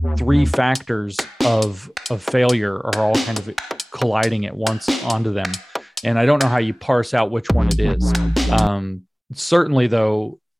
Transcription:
0.00 0.52 D#2 medium
0.54 kick loud
0.75 closed hi-hat medium
1.19 finger snap medium
1.19 kick loud
1.19 closed hi-hat medium
1.41 snare loud
1.62 closed hi-hat medium
1.97 finger snap medium
2.06 closed hi-hat medium
2.28 kick loud
2.49 closed hi-hat medium
2.93 finger snap medium
2.93 kick loud
2.93 closed hi-hat medium
3.15 snare loud
3.36 kick medium
3.36 closed hi-hat medium
3.58 finger snap medium
3.71 kick loud
3.80 closed hi-hat medium
4.02 kick loud
4.23 closed hi-hat medium
4.67 finger snap medium
4.67 kick loud
4.67 closed hi-hat medium
4.88 snare loud
5.10 closed hi-hat medium
5.45 finger snap soft
5.54 closed hi-hat medium
5.75 kick loud
5.97 closed hi-hat medium
6.41 finger snap medium
6.41 kick loud
6.41 closed hi-hat medium
7.50 7.92 A#1 medium
7.50 kick loud
7.71 closed hi-hat medium
7.93 8.67 A#1 loud
8.15 finger snap medium
8.15 closed hi-hat medium
8.36 snare loud
8.58 closed hi-hat medium

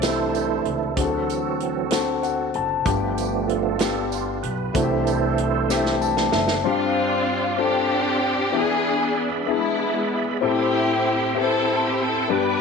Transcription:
0.00 0.62 C2 medium
0.00 0.99 C3 soft
0.00 0.92 E3 soft
0.00 0.93 A3 soft
0.00 0.96 C4 medium
0.00 0.93 D4 soft
0.00 0.99 D#4 soft
0.00 0.09 E4 soft
0.00 0.02 G4 soft
0.00 0.75 G4 soft
0.00 0.04 A4 medium
0.00 0.64 A4 medium
0.00 0.75 A4 medium
0.00 0.67 C5 medium
0.00 snare medium
0.00 closed hi-hat medium
0.00 tambourine medium
0.04 0.94 E4 soft
0.09 0.78 E4 soft
0.35 closed hi-hat soft
0.35 tambourine soft
0.65 0.94 C#2 medium
0.65 0.94 A4 medium
0.65 closed hi-hat soft
0.96 2.51 D2 medium
0.96 1.88 D3 soft
0.96 1.87 E3 soft
0.96 1.88 F#3 soft
0.96 1.69 C4 medium
0.96 2.51 C4 soft
0.96 1.69 D4 medium
0.96 2.51 F#4 soft
0.96 1.70 F#4 medium
0.96 1.05 G#4 medium
0.96 2.50 A4 medium
0.96 kick medium
0.96 closed hi-hat medium
0.96 tambourine soft
1.04 1.73 A4 medium
1.29 closed hi-hat soft
1.29 tambourine soft
1.60 closed hi-hat soft
1.90 2.63 C4 medium
1.90 2.63 D4 medium
1.90 2.64 F#4 medium
1.90 2.64 A4 medium
1.90 snare medium
1.90 closed hi-hat medium
1.90 tambourine medium
2.23 2.52 F#5 medium
2.23 closed hi-hat soft
2.23 tambourine soft
2.54 2.84 F#1 medium
2.54 2.85 A5 medium
2.54 closed hi-hat soft
2.85 4.40 G1 medium
2.85 3.76 G2 medium
2.85 3.76 F3 soft
2.85 3.77 A3 soft
2.85 3.58 B3 medium
2.85 3.77 B3 medium
2.85 3.58 D4 medium
2.85 3.47 D4 medium
2.85 3.58 F4 medium
2.85 3.45 G4 medium
2.85 3.59 G4 medium
2.85 kick medium
2.85 closed hi-hat medium
2.85 tambourine soft
3.18 closed hi-hat soft
3.18 tambourine soft
3.48 4.39 D4 medium
3.48 4.39 F4 medium
3.48 4.08 A4 medium
3.48 closed hi-hat soft
3.79 4.52 B3 medium
3.79 4.53 D4 soft
3.79 4.53 F4 medium
3.79 4.53 G4 medium
3.79 snare medium
3.79 closed hi-hat medium
3.79 tambourine medium
4.12 closed hi-hat soft
4.12 tambourine soft
4.43 4.73 B1 medium
4.43 4.76 B4 medium
4.43 closed hi-hat soft
4.73 6.29 C2 medium
4.73 5.66 C3 medium
4.73 6.59 E3 soft
4.73 5.47 A3 medium
4.73 6.59 A3 soft
4.73 5.47 C4 medium
4.73 6.60 D4 soft
4.73 5.97 E4 medium
4.73 5.47 E4 medium
4.73 4.82 F#4 medium
4.73 5.97 A4 medium
4.73 5.97 C5 medium
4.73 kick medium
4.73 closed hi-hat medium
4.73 tambourine soft
4.83 5.51 G4 medium
5.07 closed hi-hat soft
5.07 tambourine soft
5.38 closed hi-hat soft
5.68 6.41 A3 medium
5.68 6.42 C4 medium
5.68 5.77 D4 soft
5.68 6.42 G4 medium
5.68 snare soft
5.68 tambourine medium
5.77 6.45 E4 medium
5.86 snare soft
6.01 6.31 A5 medium
6.01 tambourine soft
6.17 snare medium
6.32 6.62 F#1 medium
6.32 6.62 E5 medium
6.32 snare medium
6.48 snare medium
6.64 7.55 G2 medium
6.64 7.36 C4 medium
6.64 7.56 C4 medium
6.64 7.36 D4 medium
6.64 7.56 D4 medium
6.64 7.37 F4 medium
6.64 7.56 F4 medium
6.64 8.51 G4 medium
6.64 7.37 G4 medium
6.64 10.38 D5 medium
6.64 8.51 F5 medium
6.64 8.51 C6 medium
7.57 8.30 C4 medium
7.57 8.50 C4 medium
7.57 8.30 D4 medium
7.57 8.50 D4 medium
7.57 8.30 F4 medium
7.57 8.31 A4 medium
7.62 8.55 G4 medium
8.52 9.43 E3 medium
8.52 9.24 B3 medium
8.52 9.44 B3 medium
8.52 9.25 D4 medium
8.52 9.44 D4 medium
8.52 9.25 E4 medium
8.52 8.60 G4 medium
8.52 10.40 G#4 medium
8.52 12.26 E5 medium
8.52 10.39 B5 medium
8.56 9.17 G#4 loud
8.60 9.28 G#4 medium
9.46 10.38 G#3 medium
9.46 10.19 B3 medium
9.46 10.38 B3 medium
9.46 10.19 D4 medium
9.46 10.19 E4 medium
9.46 10.15 E4 medium
9.46 10.20 G#4 medium
10.41 11.32 A2 medium
10.41 11.13 C4 medium
10.41 11.33 C4 medium
10.41 11.13 E4 medium
10.41 11.33 E4 medium
10.41 11.14 G4 medium
10.41 11.33 G4 medium
10.41 12.28 A4 medium
10.41 11.14 A4 medium
10.41 12.28 G5 medium
10.41 12.29 C6 medium
11.34 12.07 C4 medium
11.34 12.27 C4 medium
11.34 12.07 E4 medium
11.34 12.27 E4 medium
11.34 12.07 G4 medium
11.34 11.84 A4 loud
11.34 11.43 B4 medium
11.42 12.11 C5 medium
11.85 11.99 G4 medium
12.00 12.30 A4 medium
12.28 12.61 G2 medium
12.28 12.61 B3 medium
12.28 12.61 D4 medium
12.28 12.61 G4 medium
12.28 12.61 B4 medium
12.28 12.61 B4 loud
12.28 12.61 D5 medium
12.28 12.61 G5 medium
12.28 12.61 D6 medium
12.33 12.61 G4 medium

